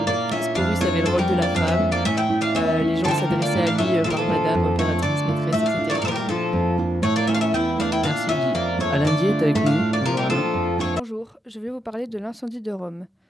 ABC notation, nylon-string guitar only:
X:1
M:2/4
L:1/8
Q:1/4=120
K:none
V:1 name="Nylon-string guitar"
_B,, [_B,DF] F,, [B,DF] | F,, [_B,DF] F,, [B,DF] | A,, [A,^CE] E,, [A,CE] | D, [A,DF] A,, [A,DF] |
_B,, [_B,DF] F,, [B,DF] | D, [A,DF] A,, [A,DF] | _B,, [_B,DF] F,, [B,DF] | A,, [A,^CE] E,, [A,CE] |
_B,, [_B,DF] F,, [B,DF] | D, [A,DF] A,, [A,DF] | _B,, [_B,DF] F,, [B,DF] |]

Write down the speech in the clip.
Sporus avait le rôle de la femme. Euh, les gens s'adressaient à lui euh, par madame, impératrice, maîtresse, etc. Merci Di. Alain Di est avec nous. Bonjour Alain. Bonjour, je vais vous parler de l'incendie de Rome.